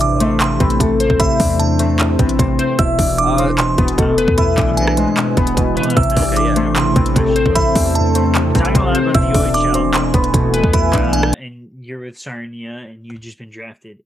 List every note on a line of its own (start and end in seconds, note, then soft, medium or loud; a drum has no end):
0.00 0.32 A1 loud
0.00 0.40 C3 medium
0.00 2.76 C3 medium
0.00 0.80 E3 medium
0.00 9.11 E3 medium
0.00 0.81 A3 medium
0.00 2.76 A3 medium
0.00 0.26 B3 medium
0.00 1.40 D4 medium
0.00 1.20 E4 medium
0.00 2.76 E4 medium
0.00 0.26 B4 medium
0.00 1.39 D5 medium
0.00 1.19 E5 loud
0.00 0.38 D6 medium
0.00 closed hi-hat medium
0.20 1.20 A3 medium
0.20 0.66 C4 medium
0.20 0.66 C5 medium
0.20 closed hi-hat medium
0.30 0.59 G#1 loud
0.40 0.79 C3 medium
0.40 1.16 C6 medium
0.40 clap loud
0.40 closed hi-hat medium
0.60 0.79 A1 loud
0.60 1.85 B3 medium
0.60 1.60 C4 medium
0.60 1.85 B4 medium
0.60 kick loud
0.60 closed hi-hat medium
0.70 closed hi-hat medium
0.80 1.09 A1 loud
0.80 1.19 C3 medium
0.80 3.98 A3 medium
0.80 3.00 A4 medium
0.80 kick loud
0.80 closed hi-hat medium
1.00 1.99 C5 medium
1.00 closed hi-hat medium
1.10 1.39 A1 loud
1.10 kick medium
1.19 1.58 C3 medium
1.19 2.79 E4 medium
1.19 2.78 E5 loud
1.19 1.57 B5 loud
1.19 kick loud
1.19 closed hi-hat medium
1.40 2.16 E2 loud
1.40 2.39 E3 medium
1.40 2.99 D4 medium
1.40 2.98 D5 medium
1.40 kick loud
1.40 open hi-hat medium
1.59 1.98 C3 medium
1.59 2.35 A5 medium
1.59 closed hi-hat medium
1.79 2.79 A3 medium
1.79 2.25 C4 medium
1.79 2.25 C5 medium
1.79 closed hi-hat medium
1.99 2.38 C3 medium
1.99 clap loud
1.99 closed hi-hat medium
2.19 2.38 A1 loud
2.19 2.45 B3 medium
2.19 2.79 C4 medium
2.19 2.45 B4 medium
2.19 kick loud
2.19 closed hi-hat medium
2.29 closed hi-hat medium
2.39 2.58 A1 loud
2.39 2.79 C3 medium
2.39 3.39 C4 medium
2.39 3.38 C5 medium
2.39 kick loud
2.39 closed hi-hat medium
2.59 2.79 C5 medium
2.59 closed hi-hat medium
2.79 2.98 E1 loud
2.79 3.57 B2 medium
2.79 4.38 E4 medium
2.79 4.38 E5 loud
2.79 5.94 G#5 medium
2.79 3.16 E6 medium
2.79 kick loud
2.79 closed hi-hat medium
2.99 3.75 E1 loud
2.99 3.98 E3 medium
2.99 4.58 D4 medium
2.99 4.58 D5 medium
2.99 kick loud
2.99 open hi-hat medium
3.18 3.56 D6 loud
3.18 closed hi-hat medium
3.38 3.85 C4 medium
3.38 3.85 C5 medium
3.38 closed hi-hat medium
3.58 3.97 B2 medium
3.58 4.34 C6 medium
3.58 clap loud
3.58 closed hi-hat medium
3.78 3.97 E1 loud
3.78 4.78 B3 medium
3.78 5.03 B3 medium
3.78 5.03 B4 medium
3.78 kick loud
3.78 closed hi-hat medium
3.88 closed hi-hat medium
3.98 4.27 E1 loud
3.98 4.97 B2 loud
3.98 7.17 A3 medium
3.98 6.18 A4 medium
3.98 kick loud
3.98 closed hi-hat medium
4.18 5.17 B4 loud
4.18 closed hi-hat medium
4.28 4.56 E2 loud
4.28 kick medium
4.38 5.97 E4 medium
4.38 5.96 E5 loud
4.38 4.75 B5 loud
4.38 kick loud
4.38 closed hi-hat medium
4.58 5.05 B1 loud
4.58 5.57 E3 medium
4.58 6.17 D4 medium
4.58 6.16 D5 medium
4.58 kick loud
4.58 clap medium
4.58 closed hi-hat medium
4.77 5.93 G#5 loud
4.77 closed hi-hat medium
4.87 cross-stick loud
4.97 5.97 G#3 medium
4.97 5.43 C4 medium
4.97 5.43 C5 medium
4.97 closed hi-hat medium
5.17 5.56 B2 medium
5.17 clap loud
5.17 closed hi-hat medium
5.37 5.56 E1 loud
5.37 5.97 B3 medium
5.37 5.58 B3 medium
5.37 5.57 B4 medium
5.37 kick loud
5.37 closed hi-hat soft
5.47 closed hi-hat medium
5.57 5.76 E1 loud
5.57 5.97 B2 loud
5.57 6.62 B3 medium
5.57 6.62 B4 medium
5.57 kick loud
5.57 closed hi-hat medium
5.77 5.97 B4 medium
5.77 closed hi-hat soft
5.83 closed hi-hat soft
5.90 closed hi-hat medium
5.96 6.16 A1 loud
5.96 6.35 C3 loud
5.96 9.11 A3 medium
5.96 9.11 C4 medium
5.96 7.55 E4 medium
5.96 9.11 A4 medium
5.96 7.55 E5 loud
5.96 6.34 E6 loud
5.96 kick loud
5.96 closed hi-hat medium
6.03 closed hi-hat medium
6.10 closed hi-hat medium
6.16 6.68 A1 loud
6.16 7.16 E3 medium
6.16 7.76 D4 medium
6.16 7.75 D5 medium
6.16 kick loud
6.16 open hi-hat medium
6.36 6.75 C3 medium
6.36 6.74 D6 medium
6.36 closed hi-hat medium
6.56 7.56 A3 medium
6.56 7.02 C4 medium
6.56 7.02 C5 medium
6.56 closed hi-hat medium
6.66 6.95 G#1 loud
6.76 7.15 C3 medium
6.76 7.52 C6 medium
6.76 clap loud
6.76 closed hi-hat medium
6.96 7.15 A1 loud
6.96 8.21 B3 medium
6.96 7.95 C4 medium
6.96 8.21 B4 medium
6.96 kick loud
6.96 closed hi-hat medium
7.06 closed hi-hat medium
7.16 7.45 A1 loud
7.16 7.54 C3 medium
7.16 10.34 A3 medium
7.16 9.36 A4 medium
7.16 kick loud
7.16 closed hi-hat medium
7.36 8.35 C5 medium
7.36 closed hi-hat medium
7.46 7.74 A1 loud
7.46 kick medium
7.55 7.94 C3 medium
7.55 9.15 E4 medium
7.55 9.14 E5 loud
7.55 7.93 B5 loud
7.55 kick loud
7.55 closed hi-hat medium
7.75 8.52 E2 loud
7.75 8.75 E3 medium
7.75 9.35 D4 medium
7.75 9.34 D5 medium
7.75 kick loud
7.75 open hi-hat medium
7.95 8.34 C3 medium
7.95 8.71 A5 medium
7.95 closed hi-hat medium
8.15 9.15 A3 medium
8.15 8.61 C4 medium
8.15 8.61 C5 medium
8.15 closed hi-hat medium
8.35 8.74 C3 medium
8.35 clap loud
8.35 closed hi-hat medium
8.55 8.74 A1 loud
8.55 8.81 B3 medium
8.55 9.15 C4 medium
8.55 8.81 B4 medium
8.55 kick loud
8.55 closed hi-hat medium
8.65 closed hi-hat medium
8.75 8.94 A1 loud
8.75 9.15 C3 medium
8.75 9.75 C4 medium
8.75 9.74 C5 medium
8.75 kick loud
8.75 closed hi-hat medium
8.95 9.15 C5 medium
8.95 closed hi-hat medium
9.14 9.34 E1 loud
9.14 9.93 B2 loud
9.14 11.34 E3 medium
9.14 10.74 E4 medium
9.14 10.73 E5 loud
9.14 11.34 G#5 medium
9.14 9.52 E6 loud
9.14 kick loud
9.14 closed hi-hat medium
9.34 10.11 E1 loud
9.34 10.34 E3 medium
9.34 10.94 D4 medium
9.34 10.93 D5 medium
9.34 kick loud
9.34 open hi-hat medium
9.54 9.92 D6 loud
9.54 closed hi-hat medium
9.74 10.20 C4 medium
9.74 10.20 C5 medium
9.74 closed hi-hat medium
9.94 10.33 B2 medium
9.94 10.70 C6 medium
9.94 clap loud
9.94 closed hi-hat medium
10.14 10.33 E1 loud
10.14 11.13 B3 medium
10.14 11.34 B3 medium
10.14 11.34 B4 medium
10.14 kick loud
10.14 closed hi-hat medium
10.24 closed hi-hat medium
10.34 10.62 E1 loud
10.34 11.33 B2 loud
10.34 11.34 A3 medium
10.34 11.34 A4 medium
10.34 kick loud
10.34 closed hi-hat loud
10.54 11.34 B4 medium
10.54 closed hi-hat medium
10.63 10.92 E2 loud
10.63 kick medium
10.73 11.34 E4 medium
10.73 11.34 E5 loud
10.73 11.11 B5 loud
10.73 kick loud
10.73 closed hi-hat medium
10.93 11.34 B1 loud
10.93 11.34 E3 medium
10.93 11.34 D4 medium
10.93 11.34 D5 medium
10.93 kick loud
10.93 clap medium
10.93 closed hi-hat medium
11.13 11.34 G#5 loud
11.13 closed hi-hat medium
11.23 cross-stick loud